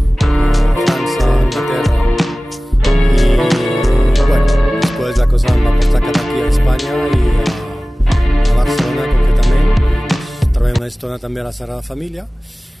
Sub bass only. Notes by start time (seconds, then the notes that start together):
Already playing: E1
0.21 D1
1.20 F1
1.86 D1
2.72 E1
2.85 D1
3.83 E1
5.15 E1
5.48 D1
6.47 F1
7.13 D1
7.99 E1
8.12 D1
9.11 D1
10.42 E1